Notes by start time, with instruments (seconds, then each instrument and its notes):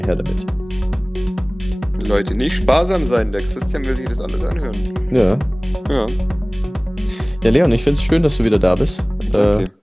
Already playing: synth drone F#3
0.03 synth arpeggio sound F#4, kick, closed hi-hat
0.15 sub bass F#1, synth arpeggio sound F#3
0.26 sub bass F#1, synth arpeggio sound F#3, open hi-hat
0.37 synth arpeggio sound G#3, closed hi-hat
0.48 kick, closed hi-hat
0.60 sub bass F#1, synth arpeggio sound F#4
0.70 sub bass F#1, synth arpeggio sound F#3, open hi-hat
0.82 sub bass F#1, synth arpeggio sound F#3, closed hi-hat
0.93 synth arpeggio sound G#3, kick, closed hi-hat
1.05 sub bass F#1
1.15 sub bass F#1, synth arpeggio sound F#4, open hi-hat
1.27 synth arpeggio sound F#3, closed hi-hat
1.38 synth arpeggio sound F#3, kick, closed hi-hat
1.49 sub bass F#1, synth arpeggio sound G#3
1.60 sub bass F#1, open hi-hat
1.72 synth arpeggio sound F#4, closed hi-hat
1.82 synth arpeggio sound F#3, kick, closed hi-hat
1.94 sub bass F#1, synth arpeggio sound F#3
2.05 sub bass F#1, synth arpeggio sound G#3, open hi-hat
2.16 closed hi-hat
2.27 synth arpeggio sound F#4, kick, closed hi-hat
2.39 sub bass F#1, synth arpeggio sound F#3
2.50 sub bass F#1, synth arpeggio sound F#3, open hi-hat
2.61 sub bass F#1, synth arpeggio sound G#3, closed hi-hat
2.72 kick, closed hi-hat
2.84 sub bass F#1, synth arpeggio sound F#4
2.94 sub bass F#1, synth arpeggio sound F#3, open hi-hat
3.06 synth arpeggio sound F#3, closed hi-hat
3.17 synth arpeggio sound G#3, kick, closed hi-hat
3.28 sub bass F#1
3.39 sub bass F#1, synth arpeggio sound F#4, open hi-hat
3.51 synth arpeggio sound F#3, closed hi-hat
3.62 synth arpeggio sound F#3, kick, closed hi-hat
3.73 sub bass F#1, synth arpeggio sound G#3
3.84 sub bass F#1, open hi-hat
3.95 synth arpeggio sound F#4, closed hi-hat
4.06 synth arpeggio sound F#3, kick, closed hi-hat
4.18 sub bass F#1, synth arpeggio sound G#3
4.29 sub bass F#1, open hi-hat
4.40 sub bass F#1, synth arpeggio sound F#4, closed hi-hat
4.51 synth arpeggio sound F#3, kick, closed hi-hat
4.63 sub bass F#1, synth arpeggio sound F#3
4.73 sub bass F#1, synth arpeggio sound G#3, open hi-hat
4.85 closed hi-hat
4.96 synth arpeggio sound F#4, kick, closed hi-hat
5.07 sub bass F#1, synth arpeggio sound F#3
5.18 sub bass F#1, synth arpeggio sound F#3, open hi-hat
5.30 synth arpeggio sound G#3, closed hi-hat
5.41 kick, closed hi-hat
5.52 sub bass F#1, synth arpeggio sound F#4
5.63 sub bass F#1, synth arpeggio sound F#3, open hi-hat
5.75 synth arpeggio sound F#3, closed hi-hat
5.85 synth arpeggio sound G#3, kick, closed hi-hat
5.97 sub bass F#1
6.08 sub bass F#1, synth arpeggio sound F#4, open hi-hat
6.19 sub bass F#1, synth arpeggio sound F#3, closed hi-hat
6.30 synth arpeggio sound F#3, kick, closed hi-hat
6.42 sub bass F#1, synth arpeggio sound G#3
6.53 sub bass F#1, open hi-hat
6.64 synth arpeggio sound F#4, closed hi-hat
6.75 synth arpeggio sound F#3, kick, closed hi-hat
6.86 sub bass F#1, synth arpeggio sound F#3
6.97 sub bass F#1, synth arpeggio sound G#3, open hi-hat
7.09 closed hi-hat
7.20 synth arpeggio sound F#4, kick, closed hi-hat
7.31 sub bass F#1, synth arpeggio sound F#3
7.42 sub bass F#1, synth arpeggio sound F#3, open hi-hat
7.54 synth arpeggio sound G#3, closed hi-hat
7.65 kick, closed hi-hat
7.76 sub bass F#1, synth arpeggio sound F#4
7.87 sub bass F#1, synth arpeggio sound F#3, open hi-hat
7.98 sub bass F#1, synth arpeggio sound F#3, closed hi-hat
8.09 kick, closed hi-hat
8.21 sub bass F#1
8.32 sub bass F#1, synth arpeggio sound F#4, open hi-hat
8.43 synth arpeggio sound F#3, closed hi-hat
8.54 synth arpeggio sound F#3, kick, closed hi-hat
8.66 sub bass F#1, synth arpeggio sound G#3
8.76 sub bass F#1, open hi-hat
8.88 synth arpeggio sound F#4, closed hi-hat
8.99 synth arpeggio sound F#3, kick, closed hi-hat
9.10 sub bass F#1, synth arpeggio sound F#3
9.21 sub bass F#1, synth arpeggio sound G#3, open hi-hat
9.33 closed hi-hat
9.43 synth arpeggio sound F#4, kick, closed hi-hat
9.55 sub bass F#1, synth arpeggio sound F#3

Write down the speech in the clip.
her damit. Leute, nicht sparsam sein. Der Christian will sich das alles anhören. Ja. Ja, Ja, Leon, ich finde es schön, dass du wieder da bist. Danke. Äh,